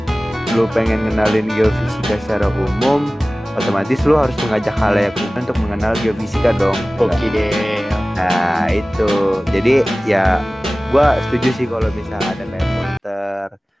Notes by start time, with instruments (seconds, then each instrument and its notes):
0.06 upright bass E1, steel-string acoustic guitar E2 B2 E3 G#3 D4 E4, tenor saxophone G#4, honky-tonk piano B4 E5 G#5, kick, closed hi-hat
0.31 steel-string acoustic guitar G#3 D4 E4, tenor saxophone F#4, honky-tonk piano B4 E5 B5, closed hi-hat
0.35 steel-string acoustic guitar E3
0.46 upright bass E1, steel-string acoustic guitar E3 G#3 D4 E4, tenor saxophone E4, honky-tonk piano B4 G#5, snare, closed hi-hat
0.70 steel-string acoustic guitar G#3 D4 E4, tenor saxophone C#4, honky-tonk piano B4 E5 G#5, closed hi-hat
0.74 steel-string acoustic guitar E3
0.85 upright bass G#1, steel-string acoustic guitar E2 B2 E3 G#3 D4 E4, tenor saxophone D4, honky-tonk piano B4 E5 G#5, kick, closed hi-hat
1.10 steel-string acoustic guitar E3 G#3 D4 E4, tenor saxophone E4, honky-tonk piano B4 E5 G#5, kick, closed hi-hat
1.25 upright bass G#1, steel-string acoustic guitar E3 G#3 D4 E4, tenor saxophone C#4, honky-tonk piano B4 G#5, snare, closed hi-hat
1.49 steel-string acoustic guitar E3 G#3 D4 E4, tenor saxophone D4, honky-tonk piano B4 E5 B5, closed hi-hat
1.63 upright bass E1, steel-string acoustic guitar E2 B2 E3 G#3 D4 E4, tenor saxophone D4, honky-tonk piano B4 E5 G#5, kick, closed hi-hat
1.88 upright bass B1, steel-string acoustic guitar E3 G#3 D4 E4, tenor saxophone C#4, honky-tonk piano B4 E5 G#5, closed hi-hat
2.03 upright bass D2, steel-string acoustic guitar E3 G#3 D4 E4, tenor saxophone B3, honky-tonk piano B4 E5 G#5, snare, closed hi-hat
2.27 steel-string acoustic guitar E3 G#3 D4 E4, tenor saxophone D4, honky-tonk piano B4 E5 B5, closed hi-hat
2.42 upright bass B1, steel-string acoustic guitar E2 B2 E3 G#3 D4 E4, honky-tonk piano B4 E5 F#5, kick, closed hi-hat
2.66 steel-string acoustic guitar E3 G#3 D4 E4, tenor saxophone F#4, honky-tonk piano B4 E5 G#5, kick, closed hi-hat
2.81 upright bass G#1, steel-string acoustic guitar E3 G#3 D4 E4, tenor saxophone G#4, honky-tonk piano B4 G#5, snare, closed hi-hat
3.05 upright bass G#1, steel-string acoustic guitar E3 G#3 D4 E4, honky-tonk piano B4 E5 G#5, closed hi-hat
3.20 upright bass A1, steel-string acoustic guitar A2 E3 A3 C#4 E4, tenor saxophone B3, honky-tonk piano C#5 E5 A5, kick, closed hi-hat
3.44 steel-string acoustic guitar A3 C#4 E4, tenor saxophone C#4, honky-tonk piano C#5 E5 A5, closed hi-hat
3.58 upright bass A1, steel-string acoustic guitar E3 A3 C#4 E4, tenor saxophone C#4, honky-tonk piano C#5 E5 A5, snare, closed hi-hat
3.83 steel-string acoustic guitar A3 C#4 E4, tenor saxophone C#4, honky-tonk piano C#5 E5 A5, closed hi-hat
3.98 upright bass C#2, steel-string acoustic guitar A2 E3 A3 C#4 E4, tenor saxophone E4, honky-tonk piano C#5 E5 A5, kick, closed hi-hat
4.23 steel-string acoustic guitar A3 C#4 E4, honky-tonk piano C#5 E5 G#5, kick, closed hi-hat
4.37 upright bass C#2, steel-string acoustic guitar E3 A3 C#4 E4, tenor saxophone F#4, honky-tonk piano C#5 E5 A5, snare, closed hi-hat
4.62 steel-string acoustic guitar A3 C#4 E4, tenor saxophone E4, honky-tonk piano C#5 E5 A5, closed hi-hat
4.76 upright bass A1, steel-string acoustic guitar A2 E3 A3 C#4 E4, honky-tonk piano C#5 E5 A5, kick, closed hi-hat
5.00 upright bass E2, steel-string acoustic guitar A3 C#4 E4, honky-tonk piano C#5 E5 A5, closed hi-hat
5.15 upright bass F#2, steel-string acoustic guitar E3 A3 C#4 E4, tenor saxophone C#4, honky-tonk piano C#5 E5 A5, snare, closed hi-hat
5.39 steel-string acoustic guitar A3 C#4 E4, honky-tonk piano C#5 E5 A5, closed hi-hat
5.54 upright bass E2, steel-string acoustic guitar A2 E3 A3 C#4 E4, honky-tonk piano C#5 E5 A5, kick, closed hi-hat
5.79 steel-string acoustic guitar A3 C#4 E4, honky-tonk piano C#5 E5 F#5, kick, closed hi-hat
5.93 upright bass C#2, steel-string acoustic guitar E3 A3 C#4 E4, honky-tonk piano C#5 E5 A5, snare, closed hi-hat
6.17 upright bass F#1, steel-string acoustic guitar A3 C#4 E4, honky-tonk piano C#5 E5 A5, closed hi-hat
6.33 upright bass E1, steel-string acoustic guitar E2 B2 E3 G#3 D4 E4, tenor saxophone G#4, honky-tonk piano B4 E5 G#5, kick, closed hi-hat
6.57 steel-string acoustic guitar E3 G#3 D4 E4, tenor saxophone F#4, honky-tonk piano B4 E5 F#5, closed hi-hat
6.72 upright bass E1, steel-string acoustic guitar E3 G#3 D4 E4, tenor saxophone E4, honky-tonk piano B4 G#5, snare, closed hi-hat
6.96 steel-string acoustic guitar E3 G#3 D4 E4, tenor saxophone C#4, honky-tonk piano B4 E5 G#5, closed hi-hat
7.11 upright bass G#1, steel-string acoustic guitar E2 B2 E3 G#3 D4 E4, tenor saxophone D4, honky-tonk piano B4 E5 F#5, kick, closed hi-hat
7.35 steel-string acoustic guitar E3 G#3 D4 E4, tenor saxophone E4, honky-tonk piano B4 E5 G#5, kick, closed hi-hat
7.50 upright bass G#1, steel-string acoustic guitar E3 G#3 D4 E4, tenor saxophone C#4, honky-tonk piano B4 G#5, snare, closed hi-hat
7.75 steel-string acoustic guitar E3 G#3 D4 E4, tenor saxophone D4, honky-tonk piano B4 E5 G#5, closed hi-hat
7.89 upright bass A1, steel-string acoustic guitar A2 E3 A3 C#4 E4, tenor saxophone C#4, honky-tonk piano C#5 E5 A5, kick, closed hi-hat
8.14 upright bass E2, steel-string acoustic guitar A3 C#4 E4, tenor saxophone C#4, honky-tonk piano C#5 E5 A5, closed hi-hat
8.28 upright bass F#2, steel-string acoustic guitar E3 A3 C#4 E4, tenor saxophone F#4, honky-tonk piano C#5 E5 B5, snare, closed hi-hat
8.53 steel-string acoustic guitar A3 C#4 E4, tenor saxophone E4, honky-tonk piano C#5 E5 A5, closed hi-hat
8.68 upright bass E2, steel-string acoustic guitar A2 E3 A3 C#4 E4, honky-tonk piano C#5 E5 B5, kick, closed hi-hat
8.92 steel-string acoustic guitar A3 C#4 E4, tenor saxophone F#4, honky-tonk piano C#5 E5 A5, kick, closed hi-hat
9.07 upright bass C#2, steel-string acoustic guitar E3 A3 C#4 E4, tenor saxophone C#4, honky-tonk piano C#5 E5 F#5, snare, closed hi-hat
9.32 upright bass E2, steel-string acoustic guitar A3 C#4 E4, honky-tonk piano C#5 E5 G#5, closed hi-hat
9.46 upright bass A1, steel-string acoustic guitar A2 E3 A3 C#4 E4, tenor saxophone E4, kick, open hi-hat
9.70 tenor saxophone A3, steel-string acoustic guitar A3 C#4 E4
9.85 upright bass A1, steel-string acoustic guitar E3 A3 C#4 E4, tenor saxophone G3, snare, open hi-hat
10.09 steel-string acoustic guitar A3 C#4 E4
10.24 upright bass C#2, steel-string acoustic guitar A2 E3 A3 C#4 E4, tenor saxophone A3, kick, open hi-hat
10.49 steel-string acoustic guitar A3 C#4 E4
10.64 upright bass C#2, steel-string acoustic guitar E3 A3 C#4 E4, tenor saxophone A3, snare, open hi-hat
10.89 steel-string acoustic guitar A3 C#4 E4
11.03 upright bass A1, steel-string acoustic guitar A2 E3 A3 C#4 E4, kick, open hi-hat
11.27 upright bass E2, steel-string acoustic guitar A3 C#4 E4
11.41 upright bass F#2, steel-string acoustic guitar E3 A3 C#4 E4, snare, open hi-hat
11.66 steel-string acoustic guitar A3 C#4 E4
11.81 upright bass E2, steel-string acoustic guitar A2 E3 A3 C#4 E4, kick, open hi-hat
12.05 steel-string acoustic guitar A3 C#4 E4
12.20 upright bass C#2, steel-string acoustic guitar E3 A3 C#4 E4, snare, open hi-hat
12.44 upright bass F#1, steel-string acoustic guitar A3 C#4 E4
12.59 upright bass E1, steel-string acoustic guitar E2 B2 E3 G#3 D4 E4, tenor saxophone E4, kick, open hi-hat
12.84 steel-string acoustic guitar E3 G#3 D4 E4, tenor saxophone G3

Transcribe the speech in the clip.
lu pengen ngenalin geofisika secara umum, otomatis lu harus mengajak halayak umum untuk mengenal geofisika dong. ya nggak? Gokil. Nah, itu. Jadi ya gua setuju sih kalau misal ada kayak poster.